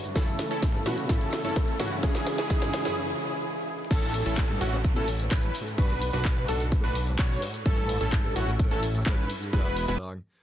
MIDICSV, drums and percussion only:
0, 0, Header, 1, 2, 480
1, 0, Start_track
1, 0, Key_signature, 3, "major"
1, 0, Tempo, 468750
1, 161, Time_signature, 4, 2, 24, 8
1, 10226, End_track
2, 0, Start_track
2, 0, Title_t, "Drums"
2, 40, Note_on_c, 9, 42, 39
2, 46, Note_on_c, 9, 82, 32
2, 142, Note_off_c, 9, 42, 0
2, 148, Note_off_c, 9, 82, 0
2, 160, Note_on_c, 9, 38, 75
2, 160, Note_on_c, 9, 42, 90
2, 161, Note_on_c, 9, 36, 124
2, 166, Note_on_c, 9, 82, 41
2, 262, Note_off_c, 9, 38, 0
2, 262, Note_off_c, 9, 42, 0
2, 263, Note_off_c, 9, 36, 0
2, 268, Note_off_c, 9, 82, 0
2, 280, Note_on_c, 9, 42, 39
2, 382, Note_off_c, 9, 42, 0
2, 399, Note_on_c, 9, 38, 74
2, 399, Note_on_c, 9, 46, 107
2, 405, Note_on_c, 9, 82, 72
2, 502, Note_off_c, 9, 38, 0
2, 502, Note_off_c, 9, 46, 0
2, 508, Note_off_c, 9, 82, 0
2, 520, Note_on_c, 9, 42, 39
2, 526, Note_on_c, 9, 82, 31
2, 622, Note_off_c, 9, 42, 0
2, 628, Note_off_c, 9, 82, 0
2, 640, Note_on_c, 9, 38, 78
2, 640, Note_on_c, 9, 42, 89
2, 641, Note_on_c, 9, 36, 123
2, 646, Note_on_c, 9, 82, 42
2, 742, Note_off_c, 9, 38, 0
2, 742, Note_off_c, 9, 42, 0
2, 743, Note_off_c, 9, 36, 0
2, 748, Note_off_c, 9, 82, 0
2, 760, Note_on_c, 9, 42, 39
2, 862, Note_off_c, 9, 42, 0
2, 879, Note_on_c, 9, 38, 79
2, 879, Note_on_c, 9, 46, 110
2, 885, Note_on_c, 9, 82, 75
2, 982, Note_off_c, 9, 38, 0
2, 982, Note_off_c, 9, 46, 0
2, 988, Note_off_c, 9, 82, 0
2, 999, Note_on_c, 9, 42, 38
2, 1005, Note_on_c, 9, 82, 32
2, 1102, Note_off_c, 9, 42, 0
2, 1108, Note_off_c, 9, 82, 0
2, 1119, Note_on_c, 9, 38, 84
2, 1119, Note_on_c, 9, 42, 89
2, 1121, Note_on_c, 9, 36, 125
2, 1125, Note_on_c, 9, 82, 43
2, 1222, Note_off_c, 9, 38, 0
2, 1222, Note_off_c, 9, 42, 0
2, 1223, Note_off_c, 9, 36, 0
2, 1228, Note_off_c, 9, 82, 0
2, 1239, Note_on_c, 9, 42, 38
2, 1245, Note_on_c, 9, 82, 30
2, 1342, Note_off_c, 9, 42, 0
2, 1348, Note_off_c, 9, 82, 0
2, 1360, Note_on_c, 9, 38, 84
2, 1360, Note_on_c, 9, 46, 108
2, 1366, Note_on_c, 9, 82, 72
2, 1462, Note_off_c, 9, 38, 0
2, 1462, Note_off_c, 9, 46, 0
2, 1468, Note_off_c, 9, 82, 0
2, 1480, Note_on_c, 9, 42, 39
2, 1486, Note_on_c, 9, 82, 33
2, 1582, Note_off_c, 9, 42, 0
2, 1588, Note_off_c, 9, 82, 0
2, 1599, Note_on_c, 9, 38, 90
2, 1599, Note_on_c, 9, 42, 89
2, 1601, Note_on_c, 9, 36, 117
2, 1605, Note_on_c, 9, 82, 43
2, 1701, Note_off_c, 9, 38, 0
2, 1701, Note_off_c, 9, 42, 0
2, 1703, Note_off_c, 9, 36, 0
2, 1708, Note_off_c, 9, 82, 0
2, 1719, Note_on_c, 9, 42, 39
2, 1822, Note_off_c, 9, 42, 0
2, 1839, Note_on_c, 9, 38, 89
2, 1839, Note_on_c, 9, 46, 110
2, 1845, Note_on_c, 9, 82, 77
2, 1942, Note_off_c, 9, 38, 0
2, 1942, Note_off_c, 9, 46, 0
2, 1948, Note_off_c, 9, 82, 0
2, 1960, Note_on_c, 9, 42, 38
2, 1966, Note_on_c, 9, 82, 33
2, 2062, Note_off_c, 9, 42, 0
2, 2068, Note_off_c, 9, 82, 0
2, 2080, Note_on_c, 9, 38, 93
2, 2080, Note_on_c, 9, 42, 87
2, 2081, Note_on_c, 9, 36, 122
2, 2085, Note_on_c, 9, 82, 44
2, 2182, Note_off_c, 9, 38, 0
2, 2182, Note_off_c, 9, 42, 0
2, 2183, Note_off_c, 9, 36, 0
2, 2188, Note_off_c, 9, 82, 0
2, 2200, Note_on_c, 9, 38, 84
2, 2200, Note_on_c, 9, 42, 38
2, 2302, Note_off_c, 9, 38, 0
2, 2302, Note_off_c, 9, 42, 0
2, 2320, Note_on_c, 9, 38, 92
2, 2320, Note_on_c, 9, 46, 104
2, 2326, Note_on_c, 9, 82, 76
2, 2422, Note_off_c, 9, 38, 0
2, 2422, Note_off_c, 9, 46, 0
2, 2428, Note_off_c, 9, 82, 0
2, 2440, Note_on_c, 9, 38, 86
2, 2440, Note_on_c, 9, 42, 38
2, 2446, Note_on_c, 9, 82, 33
2, 2543, Note_off_c, 9, 38, 0
2, 2543, Note_off_c, 9, 42, 0
2, 2549, Note_off_c, 9, 82, 0
2, 2561, Note_on_c, 9, 36, 127
2, 2561, Note_on_c, 9, 38, 95
2, 2561, Note_on_c, 9, 42, 86
2, 2567, Note_on_c, 9, 82, 43
2, 2663, Note_off_c, 9, 36, 0
2, 2663, Note_off_c, 9, 38, 0
2, 2663, Note_off_c, 9, 42, 0
2, 2669, Note_off_c, 9, 82, 0
2, 2681, Note_on_c, 9, 38, 86
2, 2681, Note_on_c, 9, 42, 38
2, 2783, Note_off_c, 9, 38, 0
2, 2783, Note_off_c, 9, 42, 0
2, 2801, Note_on_c, 9, 38, 104
2, 2801, Note_on_c, 9, 46, 109
2, 2807, Note_on_c, 9, 82, 77
2, 2903, Note_off_c, 9, 38, 0
2, 2903, Note_off_c, 9, 46, 0
2, 2909, Note_off_c, 9, 82, 0
2, 2921, Note_on_c, 9, 38, 86
2, 2921, Note_on_c, 9, 42, 37
2, 2927, Note_on_c, 9, 82, 33
2, 3023, Note_off_c, 9, 38, 0
2, 3023, Note_off_c, 9, 42, 0
2, 3029, Note_off_c, 9, 82, 0
2, 4001, Note_on_c, 9, 36, 117
2, 4001, Note_on_c, 9, 42, 97
2, 4001, Note_on_c, 9, 49, 104
2, 4007, Note_on_c, 9, 82, 46
2, 4104, Note_off_c, 9, 36, 0
2, 4104, Note_off_c, 9, 42, 0
2, 4104, Note_off_c, 9, 49, 0
2, 4110, Note_off_c, 9, 82, 0
2, 4121, Note_on_c, 9, 42, 42
2, 4223, Note_off_c, 9, 42, 0
2, 4240, Note_on_c, 9, 46, 105
2, 4246, Note_on_c, 9, 82, 78
2, 4343, Note_off_c, 9, 46, 0
2, 4349, Note_off_c, 9, 82, 0
2, 4361, Note_on_c, 9, 42, 42
2, 4367, Note_on_c, 9, 82, 35
2, 4463, Note_off_c, 9, 42, 0
2, 4469, Note_off_c, 9, 82, 0
2, 4481, Note_on_c, 9, 36, 120
2, 4481, Note_on_c, 9, 39, 123
2, 4481, Note_on_c, 9, 42, 97
2, 4487, Note_on_c, 9, 82, 44
2, 4583, Note_off_c, 9, 42, 0
2, 4584, Note_off_c, 9, 36, 0
2, 4584, Note_off_c, 9, 39, 0
2, 4589, Note_off_c, 9, 82, 0
2, 4601, Note_on_c, 9, 42, 42
2, 4703, Note_off_c, 9, 42, 0
2, 4721, Note_on_c, 9, 46, 107
2, 4727, Note_on_c, 9, 82, 79
2, 4823, Note_off_c, 9, 46, 0
2, 4829, Note_off_c, 9, 82, 0
2, 4841, Note_on_c, 9, 42, 42
2, 4847, Note_on_c, 9, 82, 34
2, 4943, Note_off_c, 9, 42, 0
2, 4949, Note_off_c, 9, 82, 0
2, 4961, Note_on_c, 9, 36, 119
2, 4961, Note_on_c, 9, 42, 100
2, 4967, Note_on_c, 9, 82, 46
2, 5063, Note_off_c, 9, 42, 0
2, 5064, Note_off_c, 9, 36, 0
2, 5069, Note_off_c, 9, 82, 0
2, 5081, Note_on_c, 9, 42, 41
2, 5087, Note_on_c, 9, 82, 31
2, 5183, Note_off_c, 9, 42, 0
2, 5189, Note_off_c, 9, 82, 0
2, 5201, Note_on_c, 9, 46, 106
2, 5207, Note_on_c, 9, 82, 79
2, 5303, Note_off_c, 9, 46, 0
2, 5309, Note_off_c, 9, 82, 0
2, 5321, Note_on_c, 9, 42, 42
2, 5327, Note_on_c, 9, 82, 35
2, 5423, Note_off_c, 9, 42, 0
2, 5429, Note_off_c, 9, 82, 0
2, 5441, Note_on_c, 9, 36, 113
2, 5441, Note_on_c, 9, 42, 98
2, 5442, Note_on_c, 9, 39, 125
2, 5447, Note_on_c, 9, 82, 46
2, 5544, Note_off_c, 9, 36, 0
2, 5544, Note_off_c, 9, 39, 0
2, 5544, Note_off_c, 9, 42, 0
2, 5549, Note_off_c, 9, 82, 0
2, 5561, Note_on_c, 9, 42, 41
2, 5663, Note_off_c, 9, 42, 0
2, 5681, Note_on_c, 9, 46, 107
2, 5687, Note_on_c, 9, 82, 78
2, 5783, Note_off_c, 9, 46, 0
2, 5789, Note_off_c, 9, 82, 0
2, 5801, Note_on_c, 9, 42, 41
2, 5807, Note_on_c, 9, 82, 33
2, 5903, Note_off_c, 9, 42, 0
2, 5909, Note_off_c, 9, 82, 0
2, 5920, Note_on_c, 9, 42, 91
2, 5921, Note_on_c, 9, 36, 125
2, 5926, Note_on_c, 9, 82, 43
2, 6023, Note_off_c, 9, 36, 0
2, 6023, Note_off_c, 9, 42, 0
2, 6029, Note_off_c, 9, 82, 0
2, 6041, Note_on_c, 9, 42, 41
2, 6143, Note_off_c, 9, 42, 0
2, 6160, Note_on_c, 9, 46, 109
2, 6166, Note_on_c, 9, 82, 75
2, 6263, Note_off_c, 9, 46, 0
2, 6269, Note_off_c, 9, 82, 0
2, 6280, Note_on_c, 9, 42, 41
2, 6286, Note_on_c, 9, 82, 33
2, 6383, Note_off_c, 9, 42, 0
2, 6389, Note_off_c, 9, 82, 0
2, 6400, Note_on_c, 9, 39, 124
2, 6400, Note_on_c, 9, 42, 92
2, 6401, Note_on_c, 9, 36, 123
2, 6406, Note_on_c, 9, 82, 43
2, 6502, Note_off_c, 9, 42, 0
2, 6503, Note_off_c, 9, 36, 0
2, 6503, Note_off_c, 9, 39, 0
2, 6508, Note_off_c, 9, 82, 0
2, 6520, Note_on_c, 9, 42, 41
2, 6623, Note_off_c, 9, 42, 0
2, 6640, Note_on_c, 9, 46, 108
2, 6646, Note_on_c, 9, 82, 78
2, 6742, Note_off_c, 9, 46, 0
2, 6748, Note_off_c, 9, 82, 0
2, 6760, Note_on_c, 9, 42, 39
2, 6766, Note_on_c, 9, 82, 32
2, 6863, Note_off_c, 9, 42, 0
2, 6869, Note_off_c, 9, 82, 0
2, 6881, Note_on_c, 9, 36, 127
2, 6881, Note_on_c, 9, 42, 96
2, 6887, Note_on_c, 9, 82, 45
2, 6983, Note_off_c, 9, 36, 0
2, 6983, Note_off_c, 9, 42, 0
2, 6989, Note_off_c, 9, 82, 0
2, 7000, Note_on_c, 9, 42, 41
2, 7006, Note_on_c, 9, 82, 31
2, 7103, Note_off_c, 9, 42, 0
2, 7109, Note_off_c, 9, 82, 0
2, 7120, Note_on_c, 9, 46, 110
2, 7126, Note_on_c, 9, 82, 77
2, 7223, Note_off_c, 9, 46, 0
2, 7229, Note_off_c, 9, 82, 0
2, 7241, Note_on_c, 9, 42, 41
2, 7247, Note_on_c, 9, 82, 33
2, 7343, Note_off_c, 9, 42, 0
2, 7349, Note_off_c, 9, 82, 0
2, 7361, Note_on_c, 9, 36, 116
2, 7361, Note_on_c, 9, 39, 127
2, 7361, Note_on_c, 9, 42, 96
2, 7367, Note_on_c, 9, 82, 44
2, 7463, Note_off_c, 9, 36, 0
2, 7463, Note_off_c, 9, 39, 0
2, 7463, Note_off_c, 9, 42, 0
2, 7469, Note_off_c, 9, 82, 0
2, 7481, Note_on_c, 9, 42, 41
2, 7583, Note_off_c, 9, 42, 0
2, 7600, Note_on_c, 9, 46, 110
2, 7606, Note_on_c, 9, 82, 77
2, 7703, Note_off_c, 9, 46, 0
2, 7709, Note_off_c, 9, 82, 0
2, 7720, Note_on_c, 9, 42, 41
2, 7726, Note_on_c, 9, 82, 32
2, 7823, Note_off_c, 9, 42, 0
2, 7829, Note_off_c, 9, 82, 0
2, 7841, Note_on_c, 9, 36, 124
2, 7841, Note_on_c, 9, 42, 92
2, 7847, Note_on_c, 9, 82, 43
2, 7943, Note_off_c, 9, 36, 0
2, 7943, Note_off_c, 9, 42, 0
2, 7949, Note_off_c, 9, 82, 0
2, 7961, Note_on_c, 9, 42, 40
2, 8063, Note_off_c, 9, 42, 0
2, 8081, Note_on_c, 9, 46, 114
2, 8087, Note_on_c, 9, 82, 74
2, 8183, Note_off_c, 9, 46, 0
2, 8189, Note_off_c, 9, 82, 0
2, 8201, Note_on_c, 9, 42, 40
2, 8207, Note_on_c, 9, 82, 32
2, 8303, Note_off_c, 9, 42, 0
2, 8309, Note_off_c, 9, 82, 0
2, 8321, Note_on_c, 9, 36, 127
2, 8321, Note_on_c, 9, 39, 120
2, 8321, Note_on_c, 9, 42, 92
2, 8326, Note_on_c, 9, 82, 43
2, 8423, Note_off_c, 9, 36, 0
2, 8423, Note_off_c, 9, 39, 0
2, 8423, Note_off_c, 9, 42, 0
2, 8429, Note_off_c, 9, 82, 0
2, 8441, Note_on_c, 9, 42, 39
2, 8543, Note_off_c, 9, 42, 0
2, 8560, Note_on_c, 9, 46, 114
2, 8566, Note_on_c, 9, 82, 76
2, 8663, Note_off_c, 9, 46, 0
2, 8669, Note_off_c, 9, 82, 0
2, 8680, Note_on_c, 9, 42, 38
2, 8686, Note_on_c, 9, 82, 32
2, 8783, Note_off_c, 9, 42, 0
2, 8789, Note_off_c, 9, 82, 0
2, 8801, Note_on_c, 9, 36, 125
2, 8801, Note_on_c, 9, 42, 93
2, 8807, Note_on_c, 9, 82, 43
2, 8903, Note_off_c, 9, 36, 0
2, 8903, Note_off_c, 9, 42, 0
2, 8909, Note_off_c, 9, 82, 0
2, 8920, Note_on_c, 9, 42, 39
2, 8926, Note_on_c, 9, 82, 30
2, 9022, Note_off_c, 9, 42, 0
2, 9028, Note_off_c, 9, 82, 0
2, 9040, Note_on_c, 9, 46, 110
2, 9046, Note_on_c, 9, 82, 75
2, 9142, Note_off_c, 9, 46, 0
2, 9148, Note_off_c, 9, 82, 0
2, 9160, Note_on_c, 9, 42, 40
2, 9166, Note_on_c, 9, 82, 33
2, 9262, Note_off_c, 9, 42, 0
2, 9268, Note_off_c, 9, 82, 0
2, 9280, Note_on_c, 9, 39, 124
2, 9280, Note_on_c, 9, 42, 92
2, 9281, Note_on_c, 9, 36, 119
2, 9286, Note_on_c, 9, 82, 43
2, 9382, Note_off_c, 9, 42, 0
2, 9383, Note_off_c, 9, 36, 0
2, 9383, Note_off_c, 9, 39, 0
2, 9388, Note_off_c, 9, 82, 0
2, 9400, Note_on_c, 9, 42, 40
2, 9503, Note_off_c, 9, 42, 0
2, 9520, Note_on_c, 9, 46, 112
2, 9526, Note_on_c, 9, 82, 77
2, 9622, Note_off_c, 9, 46, 0
2, 9628, Note_off_c, 9, 82, 0
2, 9640, Note_on_c, 9, 42, 39
2, 9646, Note_on_c, 9, 82, 32
2, 9743, Note_off_c, 9, 42, 0
2, 9748, Note_off_c, 9, 82, 0
2, 9760, Note_on_c, 9, 42, 90
2, 9761, Note_on_c, 9, 36, 121
2, 9766, Note_on_c, 9, 82, 43
2, 9862, Note_off_c, 9, 42, 0
2, 9863, Note_off_c, 9, 36, 0
2, 9868, Note_off_c, 9, 82, 0
2, 9880, Note_on_c, 9, 42, 38
2, 9983, Note_off_c, 9, 42, 0
2, 10000, Note_on_c, 9, 46, 106
2, 10006, Note_on_c, 9, 82, 76
2, 10103, Note_off_c, 9, 46, 0
2, 10109, Note_off_c, 9, 82, 0
2, 10120, Note_on_c, 9, 42, 39
2, 10126, Note_on_c, 9, 82, 33
2, 10222, Note_off_c, 9, 42, 0
2, 10226, Note_off_c, 9, 82, 0
2, 10226, End_track
0, 0, End_of_file